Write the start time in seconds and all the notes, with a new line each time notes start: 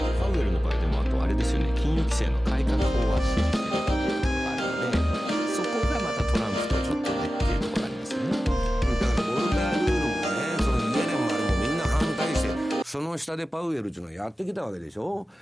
Already playing: G#3 G4
0.00 A#1 A#3 C4 D#4 F4
0.18 tabla ge
0.34 ride
0.70 ride, tabla na
0.91 snare
1.05 C4, ride
1.25 D#4
1.40 A#3, ride
1.61 ride
1.77 ride
1.96 snare
2.11 ride, tabla na
2.46 C4, snare, ride
2.66 D#4, snare
2.78 G#1 G3 A#3 C4, kick, ride
2.83 C4 D#4 C5
3.02 ride
3.17 D5, kick, ride
3.37 D#2, snare
3.53 D#5, snare, ride
3.70 G3 A#3 C4 D#4, snare
3.86 G3 A#3 C4 D#4 G4, kick, ride
3.90 G5
4.07 G4, snare
4.22 C4 G#5, kick, ride
4.57 G3 A#3 C4 D#4 F5, ride
4.89 F5
4.93 D#2, snare, ride
4.97 D#5
5.13 snare
5.25 A#3 D#4 D5, ride
5.30 F4 D5, snare
5.48 G4
5.64 A#3, ride
5.83 kick
5.99 ride
6.20 C2, kick
6.35 snare, ride
6.53 A#3 D4 D#4 F4, snare
6.69 A#3 C4 D4 D#4 F4, kick, ride
6.89 D4
7.04 D#3 A#3 D4 G4, ride
7.25 ride
7.40 G1 A#3 D4 D#4 F4, kick, ride
7.61 snare
7.75 snare, ride
8.11 C4, ride
8.30 D4, snare
8.45 D#1 A#3 C5, kick, ride
8.66 ride
8.82 D5, kick, ride
9.01 A#1, snare
9.17 D#5, snare, ride
9.36 G3 A#3 D4 F4, snare
9.51 G3 A#3 D4 A#4 G5, kick, ride
9.71 D#4, snare
9.87 A#3 G#5, kick, ride
10.22 G3 A#3 F4 D#5 F5, ride
10.59 A#1 D#5, snare, ride
10.78 snare
10.91 G#3 C4 D4 D5, ride
10.95 D#3 F4, snare
11.13 D#4
11.29 A#3, ride
11.49 kick
11.65 ride
11.85 A#1, kick
12.00 snare, ride
12.18 G#3 C4 D#4 F4, snare
12.34 G#3 C4 D#4 F4, kick, ride
12.55 D#4
12.70 G#3 A#3 C4 D#4 G4, ride